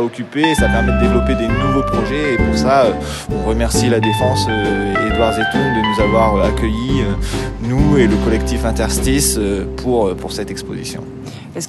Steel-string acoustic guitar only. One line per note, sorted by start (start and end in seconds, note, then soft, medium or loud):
0.57 0.80 C3 medium
0.57 0.81 G3 medium
0.57 0.81 C4 medium
0.57 0.81 E4 medium
0.57 0.81 G4 medium
1.03 1.15 C3 medium
1.03 1.15 G3 medium
1.03 1.15 C4 medium
1.03 1.15 E4 medium
1.03 1.15 G4 medium
1.47 1.71 C3 medium
1.47 1.71 G3 medium
1.47 1.71 C4 medium
1.47 1.71 E4 medium
1.47 1.71 G4 medium
1.92 2.05 C3 medium
1.92 2.05 G3 medium
1.92 2.05 C4 medium
1.92 2.05 E4 medium
1.92 2.06 G4 medium
2.37 2.61 D3 medium
2.37 2.61 A3 medium
2.37 2.61 C4 medium
2.37 2.62 F#4 medium
2.37 2.61 A4 medium
2.83 2.96 D3 medium
2.83 2.96 A3 medium
2.83 2.96 C4 medium
2.83 2.96 F#4 medium
2.83 2.96 A4 medium
3.30 3.52 D3 medium
3.30 3.52 A3 medium
3.30 3.52 C4 medium
3.30 3.52 F#4 medium
3.30 3.52 A4 medium
3.74 3.86 D3 medium
3.74 3.86 A3 medium
3.74 3.86 C4 medium
3.74 3.86 F#4 medium
3.74 3.86 A4 medium
4.19 4.41 G3 medium
4.19 4.41 B3 medium
4.19 4.42 D4 medium
4.19 4.42 A4 medium
4.65 4.76 G3 medium
4.65 4.77 B3 medium
4.65 4.77 D4 medium
4.65 4.77 A4 medium
5.09 5.31 G3 medium
5.09 5.32 B3 medium
5.09 5.32 D4 medium
5.09 5.32 A4 medium
5.54 5.66 G3 medium
5.54 5.66 B3 medium
5.54 5.66 D4 medium
5.54 5.66 A4 medium
5.99 6.21 C3 medium
5.99 6.21 G3 medium
5.99 6.21 C4 medium
5.99 6.22 E4 medium
5.99 6.22 G4 medium
6.43 6.55 C3 medium
6.43 6.55 G3 medium
6.43 6.55 C4 medium
6.43 6.55 E4 medium
6.43 6.55 G4 medium
6.89 7.11 C3 medium
6.89 7.11 G3 medium
6.89 7.11 C4 medium
6.89 7.11 E4 medium
6.89 7.11 G4 medium
7.32 7.44 C3 medium
7.32 7.44 G3 medium
7.32 7.45 C4 medium
7.32 7.45 E4 medium
7.32 7.45 G4 medium
7.78 11.29 C3 medium
7.78 11.29 G3 medium
7.78 11.29 C4 medium
7.78 11.29 E4 medium
7.78 11.29 G4 medium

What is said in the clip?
occuper. Ça permet de développer des nouveaux projets et pour mm. ça, euh, on remercie la Défense euh, Edouard Zetoun de nous avoir euh, accueillis, nous et le collectif Interstice, pour, pour cette exposition. Parce